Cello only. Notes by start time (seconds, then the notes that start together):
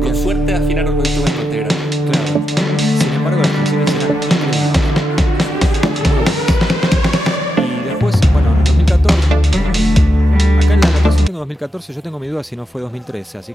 2.57 G3
2.70 G3
2.79 A3
3.35 G3
9.53 G3
9.66 G3
9.75 A3
10.31 G3